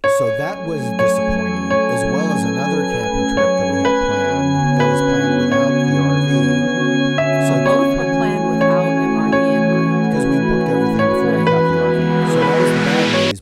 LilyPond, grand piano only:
\new Staff \with { instrumentName = "Grand piano" } { \time 4/4 \key fis \minor \tempo 4 = 126 cis''4 r4 cis''4. cis''8~ | cis''4 r2 cis''4 | b'4 r4 b'4. cis''8~ | cis''4 r2 e''4 |
cis''4 r4 cis''4. cis''8~ | cis''4 r2 cis''4 | b'4 r4 b'4. cis''8 | }